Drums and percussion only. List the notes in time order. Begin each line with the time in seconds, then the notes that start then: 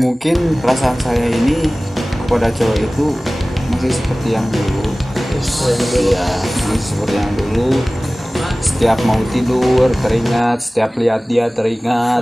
0.35 kick, open hi-hat
0.52 open hi-hat
0.68 snare, open hi-hat
0.84 kick, open hi-hat
1.00 kick, open hi-hat
1.16 kick, open hi-hat
1.32 snare, open hi-hat
1.48 kick, open hi-hat
1.64 kick, open hi-hat
1.81 open hi-hat
1.96 snare, open hi-hat
2.13 kick, open hi-hat
2.28 kick, open hi-hat
2.44 kick, open hi-hat
2.60 snare, open hi-hat
2.76 kick, open hi-hat
2.92 open hi-hat
3.09 open hi-hat
3.26 snare, open hi-hat
3.41 kick, open hi-hat
3.57 kick, open hi-hat
3.73 kick, open hi-hat
3.89 snare, open hi-hat
4.05 kick, open hi-hat
4.21 open hi-hat
4.37 open hi-hat
4.53 snare, open hi-hat
4.68 kick, open hi-hat
4.84 kick, open hi-hat
5.00 kick, open hi-hat
5.16 snare, open hi-hat
5.32 kick, open hi-hat
5.48 kick, open hi-hat
5.64 open hi-hat
5.79 snare, open hi-hat
5.95 kick, open hi-hat
6.11 kick, open hi-hat
6.27 kick, open hi-hat
6.43 snare, open hi-hat
6.59 kick, open hi-hat
6.75 kick, open hi-hat
6.92 open hi-hat
7.07 snare, open hi-hat
7.23 kick, open hi-hat
7.39 kick, open hi-hat
7.55 kick, open hi-hat
7.71 snare, open hi-hat
7.87 kick, open hi-hat
8.02 open hi-hat
8.19 open hi-hat
8.34 snare, open hi-hat
8.51 kick, open hi-hat
8.66 kick, open hi-hat
8.82 kick, open hi-hat
8.98 snare, open hi-hat
9.13 kick, open hi-hat
9.29 open hi-hat
9.46 open hi-hat
9.62 snare, open hi-hat
9.78 kick, open hi-hat
9.94 kick, open hi-hat
10.09 kick, open hi-hat
10.25 snare, open hi-hat